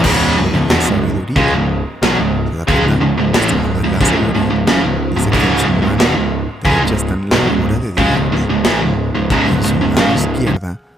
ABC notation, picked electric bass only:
X:1
M:4/4
L:1/16
Q:1/4=91
K:C#m
V:1 name="Picked electric bass" clef=bass
C,,,2 C,,, C,,, E,,, C,,,2 z C,, C,,,2 z B,,, C,,,2 z | C,, C,,, C,,, C,,, A,,, C,,,2 C,,, C,,, C,,, C,,, C,,, F,,, C,,,2 C,,, | C,,,2 C,,, C,,, E,,, C,,,2 z C,, C,,,2 z B,,, C,,,2 z | C,, C,,, C,,, C,,, A,,, C,,,2 C,,, C,,, C,,, C,,, C,,, F,,, C,,,2 C,,, |]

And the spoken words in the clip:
hablando de la sabiduría. ¿Se da cuenta? Está hablando de la sabiduría. Dice que en su mano derecha están largura de días y en su mano izquierda